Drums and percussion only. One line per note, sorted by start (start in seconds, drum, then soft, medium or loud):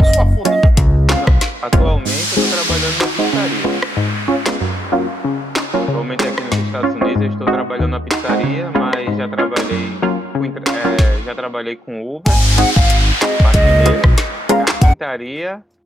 0.00 kick medium
0.13 closed hi-hat medium
0.45 closed hi-hat medium
0.63 kick loud
0.77 kick loud
0.77 closed hi-hat medium
1.09 snare loud
1.09 clap medium
1.09 closed hi-hat medium
1.27 kick medium
1.27 cross-stick loud
1.41 snare medium
1.41 closed hi-hat medium
1.73 kick medium
1.73 closed hi-hat medium
3.00 snare loud
3.00 clap medium
3.82 cross-stick medium
4.46 snare loud
4.46 clap medium
5.56 snare loud
5.56 clap medium
6.20 snare loud
6.20 clap medium
6.38 cross-stick medium
6.52 snare medium
8.11 snare loud
8.11 clap medium
8.93 cross-stick medium
9.57 snare loud
9.57 clap medium
10.66 snare loud
10.66 clap medium
10.99 kick loud
10.99 snare medium
12.26 kick loud
12.26 closed hi-hat medium
12.26 crash loud
12.58 closed hi-hat medium
12.76 kick loud
12.90 closed hi-hat medium
13.22 snare loud
13.22 clap medium
13.22 closed hi-hat medium
13.40 kick loud
13.54 kick loud
13.54 closed hi-hat medium
13.86 closed hi-hat medium
14.04 kick medium
14.04 cross-stick loud
14.18 snare medium
14.18 closed hi-hat medium
14.49 closed hi-hat medium
14.67 snare loud
14.67 clap medium
14.81 kick loud
14.81 closed hi-hat medium